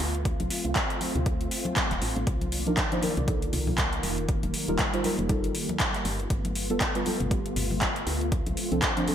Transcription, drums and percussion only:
0.00 open hi-hat
0.15 closed hi-hat
0.25 kick, closed hi-hat
0.40 closed hi-hat, high conga
0.50 open hi-hat
0.65 closed hi-hat
0.76 kick, clap, closed hi-hat
0.90 closed hi-hat
1.01 open hi-hat, high conga
1.16 closed hi-hat, low conga
1.26 kick, closed hi-hat
1.41 closed hi-hat
1.51 open hi-hat
1.65 closed hi-hat, high conga
1.76 kick, clap, closed hi-hat
1.91 clap, closed hi-hat
2.02 open hi-hat
2.16 closed hi-hat
2.27 kick, closed hi-hat
2.41 closed hi-hat, high conga
2.52 open hi-hat
2.67 closed hi-hat
2.77 kick, clap, closed hi-hat
2.92 closed hi-hat
3.02 open hi-hat, high conga
3.17 closed hi-hat, low conga
3.28 kick, closed hi-hat
3.42 closed hi-hat
3.53 open hi-hat, low conga
3.67 high conga, low conga
3.78 kick, clap, closed hi-hat
3.93 closed hi-hat
4.03 open hi-hat
4.18 closed hi-hat
4.29 kick, closed hi-hat
4.43 closed hi-hat, high conga
4.54 open hi-hat
4.79 kick, clap, closed hi-hat
4.94 closed hi-hat
5.04 open hi-hat, high conga
5.19 closed hi-hat
5.29 kick, closed hi-hat
5.44 closed hi-hat
5.55 open hi-hat
5.69 closed hi-hat, high conga
5.80 kick, clap, closed hi-hat
5.94 clap, closed hi-hat
6.05 open hi-hat
6.20 closed hi-hat
6.30 kick, closed hi-hat
6.45 closed hi-hat, high conga
6.55 open hi-hat
6.70 closed hi-hat
6.81 kick, clap, closed hi-hat
6.95 closed hi-hat
7.05 open hi-hat, high conga
7.20 closed hi-hat, low conga
7.31 kick, closed hi-hat
7.46 closed hi-hat
7.56 open hi-hat, low conga
7.71 high conga, low conga
7.81 kick, clap, closed hi-hat
7.96 closed hi-hat
8.07 open hi-hat
8.21 closed hi-hat
8.32 kick, closed hi-hat
8.47 closed hi-hat, high conga
8.57 open hi-hat
8.72 closed hi-hat
8.82 kick, clap, closed hi-hat
8.97 closed hi-hat
9.08 open hi-hat, high conga

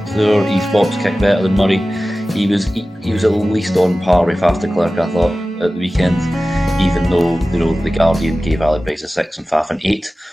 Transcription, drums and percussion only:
0.10 shaker
0.32 snare
0.47 shaker
0.69 shaker
0.83 snare, tambourine, shaker
1.19 kick, shaker
1.56 kick, shaker
1.94 shaker
2.15 shaker
2.29 snare, tambourine, shaker
2.67 kick, shaker
3.03 shaker
3.39 shaker
3.62 shaker
3.75 snare, tambourine, shaker
4.12 kick, shaker
4.49 kick, shaker
4.86 shaker
5.22 kick, crash
5.95 kick, crash
6.31 shaker
6.68 snare, tambourine, shaker
7.04 kick, shaker
7.27 shaker
7.41 kick, shaker
7.79 shaker
8.14 snare, tambourine, shaker
8.51 kick, shaker

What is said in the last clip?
tour. He's box kicked better than Murray. He was he, he was at least on par with Faf de Klerk, I thought, at the weekend. Even though you know the Guardian gave Ali Price a six and Faf an eight,